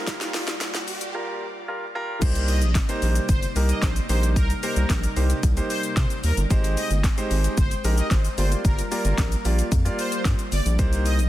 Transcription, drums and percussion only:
0.07 kick loud
0.07 snare loud
0.07 closed hi-hat medium
0.07 shaker medium
0.21 snare loud
0.21 closed hi-hat medium
0.21 shaker medium
0.34 snare loud
0.34 open hi-hat medium
0.34 shaker medium
0.34 shaker soft
0.47 snare loud
0.47 closed hi-hat soft
0.47 shaker medium
0.61 snare loud
0.61 closed hi-hat medium
0.61 shaker medium
0.74 snare loud
0.74 closed hi-hat medium
0.74 shaker medium
0.88 open hi-hat medium
0.88 shaker soft
1.01 closed hi-hat medium
1.01 shaker medium
1.01 shaker soft
2.22 kick loud
2.22 closed hi-hat medium
2.22 crash loud
2.22 shaker medium
2.35 closed hi-hat medium
2.35 shaker soft
2.35 shaker medium
2.48 open hi-hat medium
2.48 shaker medium
2.48 shaker soft
2.62 closed hi-hat soft
2.62 shaker medium
2.75 kick loud
2.75 snare loud
2.75 clap loud
2.75 closed hi-hat medium
2.75 shaker medium
2.89 closed hi-hat medium
2.89 shaker medium
3.02 open hi-hat medium
3.02 shaker soft
3.15 closed hi-hat medium
3.15 shaker medium
3.15 shaker soft
3.29 kick loud
3.29 closed hi-hat medium
3.29 shaker medium
3.43 closed hi-hat soft
3.43 shaker soft
3.56 open hi-hat medium
3.56 shaker medium
3.56 shaker soft
3.69 closed hi-hat medium
3.69 shaker medium
3.82 kick loud
3.82 snare loud
3.82 clap loud
3.82 closed hi-hat medium
3.82 shaker medium
3.96 closed hi-hat medium
3.96 shaker medium
3.96 shaker soft
4.09 open hi-hat medium
4.09 shaker medium
4.09 shaker soft
4.23 closed hi-hat medium
4.23 shaker medium
4.36 kick loud
4.36 closed hi-hat medium
4.36 shaker medium
4.50 closed hi-hat medium
4.50 shaker soft
4.50 shaker medium
4.63 open hi-hat medium
4.63 shaker medium
4.63 shaker soft
4.76 closed hi-hat soft
4.76 shaker medium
4.90 kick loud
4.90 snare loud
4.90 clap loud
4.90 closed hi-hat medium
4.90 shaker medium
5.03 closed hi-hat medium
5.03 shaker medium
5.16 open hi-hat medium
5.16 shaker soft
5.30 closed hi-hat medium
5.30 shaker medium
5.30 shaker soft
5.43 kick loud
5.43 closed hi-hat medium
5.43 shaker medium
5.57 closed hi-hat medium
5.57 shaker soft
5.57 shaker medium
5.70 open hi-hat medium
5.70 shaker medium
5.70 shaker soft
5.83 closed hi-hat medium
5.83 shaker medium
5.97 kick loud
5.97 snare medium
5.97 clap loud
5.97 closed hi-hat medium
5.97 shaker medium
6.10 closed hi-hat medium
6.10 shaker medium
6.24 open hi-hat medium
6.24 shaker medium
6.24 shaker soft
6.37 closed hi-hat medium
6.37 shaker medium
6.50 kick loud
6.50 closed hi-hat medium
6.50 shaker medium
6.64 closed hi-hat medium
6.64 shaker soft
6.64 shaker medium
6.77 open hi-hat medium
6.77 shaker medium
6.77 shaker soft
6.91 closed hi-hat soft
6.91 shaker medium
7.04 kick loud
7.04 snare loud
7.04 clap loud
7.04 closed hi-hat medium
7.04 shaker medium
7.18 closed hi-hat medium
7.18 shaker medium
7.31 open hi-hat medium
7.31 shaker soft
7.44 closed hi-hat medium
7.44 shaker medium
7.44 shaker soft
7.57 kick loud
7.57 closed hi-hat medium
7.57 shaker medium
7.71 closed hi-hat soft
7.71 shaker soft
7.71 shaker medium
7.84 open hi-hat medium
7.84 shaker soft
7.84 shaker medium
7.98 closed hi-hat medium
7.98 shaker medium
8.11 kick loud
8.11 snare medium
8.11 clap loud
8.11 closed hi-hat medium
8.11 shaker medium
8.25 closed hi-hat medium
8.25 shaker medium
8.25 shaker soft
8.38 open hi-hat medium
8.38 shaker medium
8.38 shaker soft
8.52 closed hi-hat medium
8.52 shaker medium
8.65 kick loud
8.65 closed hi-hat medium
8.65 shaker medium
8.78 closed hi-hat medium
8.78 shaker medium
8.92 open hi-hat medium
8.92 shaker medium
9.05 closed hi-hat soft
9.05 shaker medium
9.18 kick loud
9.18 snare loud
9.18 clap loud
9.18 closed hi-hat medium
9.18 shaker medium
9.32 closed hi-hat medium
9.32 shaker medium
9.45 open hi-hat medium
9.45 shaker soft
9.59 closed hi-hat medium
9.59 shaker soft
9.59 shaker medium
9.72 kick loud
9.72 closed hi-hat medium
9.72 shaker medium
9.85 closed hi-hat medium
9.85 shaker soft
9.99 open hi-hat medium
9.99 shaker medium
10.12 closed hi-hat medium
10.12 shaker medium
10.25 kick loud
10.25 snare loud
10.25 clap loud
10.25 closed hi-hat medium
10.25 shaker medium
10.39 closed hi-hat medium
10.39 shaker medium
10.39 shaker soft
10.52 open hi-hat medium
10.52 shaker medium
10.52 shaker soft
10.65 closed hi-hat medium
10.65 shaker medium
10.79 kick loud
10.79 closed hi-hat medium
10.79 shaker medium
10.93 closed hi-hat medium
10.93 shaker medium
11.06 open hi-hat medium
11.06 shaker medium
11.06 shaker soft
11.19 closed hi-hat soft
11.19 shaker medium

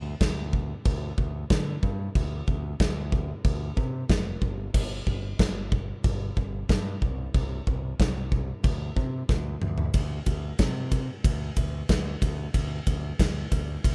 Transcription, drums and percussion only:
0.21 kick loud
0.21 snare loud
0.21 china medium
0.53 kick medium
0.85 kick loud
0.85 china medium
1.18 kick medium
1.50 kick loud
1.50 snare loud
1.50 china medium
1.83 kick medium
2.15 kick loud
2.15 china medium
2.48 kick medium
2.80 kick loud
2.80 snare loud
2.80 china medium
3.12 kick loud
3.45 kick loud
3.45 china medium
3.77 kick medium
4.09 kick loud
4.09 snare loud
4.09 china medium
4.42 kick medium
4.74 kick loud
4.74 china medium
4.74 crash loud
5.07 kick medium
5.39 kick loud
5.39 snare loud
5.39 china medium
5.72 kick loud
6.04 kick loud
6.04 china medium
6.37 kick medium
6.69 kick loud
6.69 snare loud
6.69 china medium
7.02 kick medium
7.34 kick loud
7.34 china medium
7.67 kick medium
8.00 kick loud
8.00 snare loud
8.00 china medium
8.32 kick medium
8.64 kick loud
8.64 china medium
8.97 kick loud
9.29 kick loud
9.29 snare medium
9.62 mid tom medium
9.78 floor tom medium
9.94 kick loud
9.94 ride loud
10.26 kick medium
10.26 ride medium
10.59 kick loud
10.59 snare loud
10.59 ride loud
10.92 kick medium
10.92 ride medium
11.24 kick loud
11.24 ride loud
11.56 kick medium
11.56 ride medium
11.89 kick loud
11.89 snare loud
11.89 ride medium
12.22 kick medium
12.22 ride medium
12.54 kick loud
12.54 ride loud
12.87 kick medium
12.87 ride medium
13.19 kick loud
13.19 snare loud
13.19 ride loud
13.52 kick medium
13.52 ride medium
13.84 kick loud
13.84 ride loud

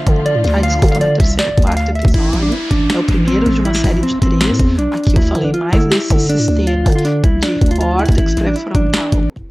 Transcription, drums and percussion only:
0.07 kick medium
0.07 closed hi-hat medium
0.26 closed hi-hat medium
0.44 closed hi-hat medium
0.63 closed hi-hat medium
0.82 kick loud
0.82 closed hi-hat medium
0.82 open hi-hat medium
0.88 closed hi-hat medium
0.95 closed hi-hat medium
1.01 closed hi-hat medium
1.20 kick loud
1.20 closed hi-hat loud
1.39 finger snap loud
1.39 snare loud
1.39 closed hi-hat medium
1.58 kick loud
1.58 closed hi-hat medium
1.62 closed hi-hat medium
1.67 closed hi-hat medium
1.72 closed hi-hat medium
1.77 closed hi-hat medium
1.95 closed hi-hat soft
2.02 kick loud
2.02 closed hi-hat medium
2.08 closed hi-hat medium
2.14 kick loud
2.14 closed hi-hat medium
2.33 closed hi-hat medium
2.52 closed hi-hat medium
2.71 kick loud
2.71 closed hi-hat medium
2.90 finger snap medium
2.90 snare loud
2.90 closed hi-hat medium
3.09 kick medium
3.09 closed hi-hat medium
3.28 closed hi-hat medium
3.46 closed hi-hat medium
3.65 closed hi-hat medium
3.75 snare medium
3.84 kick medium
3.84 open hi-hat medium
4.03 closed hi-hat medium
4.22 kick loud
4.22 closed hi-hat medium
4.41 finger snap medium
4.41 snare loud
4.41 closed hi-hat medium
4.59 kick medium
4.59 closed hi-hat medium
4.79 closed hi-hat medium
4.97 closed hi-hat soft
5.04 kick loud
5.04 closed hi-hat medium
5.10 closed hi-hat medium
5.16 kick loud
5.16 closed hi-hat medium
5.35 closed hi-hat medium
5.54 closed hi-hat medium
5.73 kick loud
5.73 closed hi-hat medium
5.92 finger snap medium
5.92 snare loud
5.92 closed hi-hat medium
6.10 kick medium
6.10 closed hi-hat medium
6.30 closed hi-hat medium
6.48 closed hi-hat medium
6.67 closed hi-hat medium
6.86 kick medium
6.86 closed hi-hat medium
6.86 open hi-hat medium
6.92 closed hi-hat medium
6.99 closed hi-hat medium
7.05 closed hi-hat medium
7.24 kick loud
7.24 closed hi-hat loud
7.43 finger snap medium
7.43 snare loud
7.43 closed hi-hat medium
7.61 kick medium
7.61 closed hi-hat medium
7.66 closed hi-hat medium
7.71 closed hi-hat medium
7.76 closed hi-hat medium
7.81 closed hi-hat medium
7.99 closed hi-hat soft
8.05 kick loud
8.05 closed hi-hat medium
8.12 closed hi-hat medium
8.18 kick loud
8.18 closed hi-hat medium
8.37 closed hi-hat medium
8.56 closed hi-hat medium
8.75 kick loud
8.75 closed hi-hat medium
8.94 finger snap medium
8.94 snare loud
8.94 closed hi-hat medium
9.12 kick medium
9.12 closed hi-hat medium

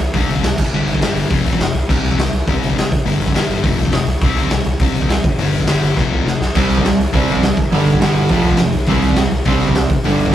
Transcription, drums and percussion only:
0.14 kick loud
0.14 open hi-hat medium
0.29 open hi-hat medium
0.36 kick medium
0.44 snare loud
0.44 open hi-hat medium
0.58 kick loud
0.58 crash loud
0.88 open hi-hat medium
0.94 kick medium
1.02 snare loud
1.02 open hi-hat medium
1.16 open hi-hat medium
1.30 kick loud
1.30 open hi-hat medium
1.46 open hi-hat medium
1.53 kick medium
1.60 snare loud
1.60 open hi-hat medium
1.75 open hi-hat medium
1.89 kick loud
1.89 crash loud
2.05 open hi-hat medium
2.11 kick medium
2.19 snare loud
2.19 open hi-hat medium
2.33 open hi-hat medium
2.48 kick loud
2.48 open hi-hat medium
2.63 open hi-hat medium
2.70 kick medium
2.78 snare loud
2.78 open hi-hat medium
2.92 kick loud
2.92 open hi-hat medium
3.07 open hi-hat medium
3.21 open hi-hat medium
3.28 kick medium
3.35 snare loud
3.35 open hi-hat medium
3.50 open hi-hat medium
3.64 kick loud
3.64 open hi-hat medium
3.79 open hi-hat medium
3.85 kick medium
3.92 snare loud
3.92 open hi-hat medium
4.07 open hi-hat medium
4.21 kick loud
4.21 open hi-hat medium
4.36 open hi-hat medium
4.44 kick medium
4.50 snare loud
4.50 open hi-hat medium
4.64 open hi-hat medium
4.80 kick loud
4.80 open hi-hat medium
4.95 open hi-hat medium
5.02 kick medium
5.10 snare loud
5.10 open hi-hat medium
5.24 kick loud
5.24 open hi-hat medium
5.39 open hi-hat medium
5.53 open hi-hat medium
5.61 kick medium
5.67 snare loud
5.67 open hi-hat medium
5.82 open hi-hat medium
5.97 kick loud
5.97 snare medium
6.27 snare medium
6.42 snare medium
6.55 kick loud
6.55 open hi-hat medium
6.55 crash medium
6.70 open hi-hat medium
6.78 kick medium
6.85 snare loud
6.85 open hi-hat medium
7.01 open hi-hat medium
7.14 kick loud
7.14 open hi-hat medium
7.28 open hi-hat medium
7.35 kick medium
7.43 snare loud
7.43 open hi-hat medium
7.57 kick loud
7.57 open hi-hat medium
7.72 open hi-hat medium
7.86 open hi-hat medium
7.93 kick medium
8.01 snare loud
8.01 open hi-hat medium
8.15 open hi-hat medium
8.29 kick loud
8.29 open hi-hat medium
8.43 open hi-hat medium
8.51 kick medium
8.57 snare loud
8.57 open hi-hat medium
8.72 open hi-hat medium
8.87 kick loud
8.87 open hi-hat medium
9.02 open hi-hat medium
9.09 kick medium
9.16 snare loud
9.16 open hi-hat medium
9.31 open hi-hat medium
9.45 kick loud
9.45 open hi-hat medium
9.60 open hi-hat medium
9.68 kick medium
9.75 snare loud
9.75 open hi-hat medium
9.90 kick loud
9.90 open hi-hat medium
10.04 open hi-hat medium
10.19 open hi-hat medium
10.26 kick medium

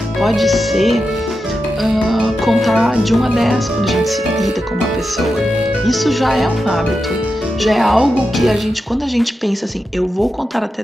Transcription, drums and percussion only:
0.15 high bongo medium
0.15 long guiro medium
0.34 claves medium
0.52 high bongo medium
0.52 low bongo medium
0.52 short guiro medium
0.71 high bongo soft
0.71 short guiro medium
0.89 high bongo medium
0.89 long guiro medium
0.89 claves medium
1.09 high bongo soft
1.27 high bongo medium
1.27 short guiro medium
1.46 high bongo soft
1.46 short guiro medium
1.64 high bongo medium
1.64 long guiro medium
1.64 claves medium
1.83 high bongo soft
2.01 high bongo medium
2.01 low bongo medium
2.01 short guiro medium
2.20 short guiro medium
2.20 claves medium
2.38 high bongo medium
2.38 long guiro medium
2.58 high bongo soft
2.75 high bongo medium
2.75 short guiro medium
2.75 claves medium
2.93 high bongo soft
2.93 short guiro medium
3.13 high bongo medium
3.13 long guiro medium
3.31 claves medium
3.50 high bongo medium
3.50 low bongo medium
3.50 short guiro medium
3.68 high bongo soft
3.68 short guiro medium
3.87 low bongo loud
3.87 long guiro loud
3.87 claves loud
4.24 low bongo medium
4.24 long guiro loud
4.24 claves medium
4.81 low bongo loud
4.81 long guiro medium
4.81 claves loud
5.18 low bongo loud
5.18 long guiro loud
5.18 claves medium
5.36 cowbell loud
5.36 long guiro medium
5.73 cowbell medium
5.73 short guiro medium
5.73 claves medium
5.93 short guiro medium
6.11 cowbell loud
6.11 long guiro medium
6.31 claves medium
6.49 cowbell medium
6.49 short guiro medium
6.67 cowbell medium
6.67 short guiro medium
6.86 cowbell loud
6.86 long guiro medium
6.86 claves medium
7.23 cowbell medium
7.23 short guiro medium
7.42 cowbell medium
7.42 short guiro medium
7.60 cowbell loud
7.60 long guiro medium
7.60 claves medium
7.97 cowbell medium
7.97 short guiro medium
8.16 short guiro medium
8.16 claves medium
8.34 low bongo loud
8.34 long guiro loud
8.34 claves loud

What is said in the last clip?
Pode ser uh, contar de 1 a 10 quando a gente se irrita com uma pessoa. Isso já é um hábito, já é algo que a gente, quando a gente pensa assim, eu vou contar até